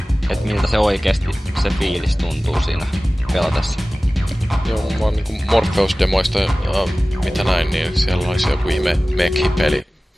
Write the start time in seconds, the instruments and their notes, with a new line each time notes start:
0.09 sub bass C#2, kick, closed hi-hat, shaker
0.23 acid bass B1, snare
0.34 acid bass D2, mid tom, open hi-hat, shaker
0.47 sub bass C#2, acid bass C#2, closed hi-hat, mid tom, shaker
0.58 kick, clap, closed hi-hat, shaker
0.71 acid bass C#2, clap
0.83 sub bass C#2, open hi-hat, shaker
0.96 acid bass C#2, closed hi-hat, shaker
1.08 acid bass C#2, kick, closed hi-hat, shaker
1.21 acid bass F#2, closed hi-hat
1.32 acid bass B1, sub bass C#2, open hi-hat, shaker
1.46 acid bass F#2, closed hi-hat, shaker
1.57 kick, clap, closed hi-hat, shaker
1.70 acid bass B1, sub bass C#2, snare
1.81 acid bass D2, snare, open hi-hat, shaker
1.95 acid bass C#2, closed hi-hat, shaker
2.06 sub bass C#2, kick, closed hi-hat, shaker
2.19 acid bass C#2, snare
2.31 mid tom, open hi-hat, shaker
2.44 sub bass C#2, acid bass C#2, closed hi-hat, mid tom, shaker
2.55 acid bass C#2, kick, clap, closed hi-hat, shaker
2.69 acid bass F#2
2.80 acid bass B1, sub bass C#2, open hi-hat, shaker
2.92 acid bass F#2, snare, closed hi-hat, shaker
3.04 kick, closed hi-hat, shaker
3.18 acid bass B1, closed hi-hat
3.29 sub bass C#2, acid bass D2, snare, open hi-hat, shaker
3.42 acid bass C#2, snare, closed hi-hat, mid tom, shaker
3.53 kick, clap, closed hi-hat, shaker
3.67 sub bass C#2, acid bass C#2
3.78 snare, mid tom, open hi-hat, shaker
3.91 acid bass C#2, closed hi-hat, shaker
4.03 sub bass C#2, acid bass C#2, kick, closed hi-hat, shaker
4.16 acid bass F#2, kick, snare
4.27 acid bass B1, mid tom, open hi-hat, shaker
4.41 sub bass C#2, acid bass F#2, closed hi-hat, mid tom, shaker
4.52 kick, clap, closed hi-hat, shaker
4.65 acid bass B1, snare, clap
4.77 sub bass C#2, acid bass D2, open hi-hat, shaker
4.90 acid bass C#2, snare, closed hi-hat, shaker
5.01 kick, closed hi-hat, shaker
5.14 acid bass C#2, closed hi-hat
5.26 sub bass C#2, open hi-hat, shaker
5.39 acid bass C#2, closed hi-hat, shaker
5.50 acid bass C#2, clap, closed hi-hat, shaker
5.63 sub bass C#2, acid bass F#2, snare
5.75 acid bass B1, snare, open hi-hat, shaker
5.88 acid bass F#2, closed hi-hat, shaker
6.00 sub bass C#2, analog synth pad F#4, kick, closed hi-hat, shaker
6.13 acid bass C#2, snare
6.24 mid tom, open hi-hat, shaker
6.37 acid bass C#2, sub bass C#2, closed hi-hat, mid tom, shaker
6.48 acid bass C#2, kick, clap, closed hi-hat, shaker
6.62 acid bass F#2
6.73 acid bass B1, sub bass C#2, open hi-hat, shaker
6.86 acid bass F#2, snare, closed hi-hat, shaker
6.98 kick, closed hi-hat, shaker
7.11 acid bass B1, closed hi-hat
7.22 sub bass C#2, acid bass D2, snare, open hi-hat, shaker
7.36 acid bass C#2, snare, closed hi-hat, mid tom, shaker
7.47 kick, clap, closed hi-hat, shaker
7.60 acid bass C#2, sub bass C#2
7.72 snare, mid tom, open hi-hat, shaker
7.85 acid bass C#2, closed hi-hat, shaker
7.96 acid bass C#2, sub bass C#2, kick, closed hi-hat, shaker
8.09 acid bass F#2, snare
8.21 acid bass B1, mid tom, open hi-hat, shaker
8.34 sub bass C#2, acid bass F#2, closed hi-hat, mid tom, shaker
8.45 kick, clap, closed hi-hat, shaker
8.58 acid bass B1, clap
8.70 sub bass C#2, acid bass D2, open hi-hat, shaker
8.83 acid bass C#2, closed hi-hat, shaker
8.94 kick, closed hi-hat, shaker
9.08 acid bass C#2, closed hi-hat
9.19 sub bass C#2, open hi-hat, shaker
9.32 acid bass C#2, closed hi-hat, shaker
9.43 acid bass C#2, kick, clap, closed hi-hat, shaker
9.57 sub bass C#2, acid bass F#2, snare
9.68 acid bass B1, snare, open hi-hat, shaker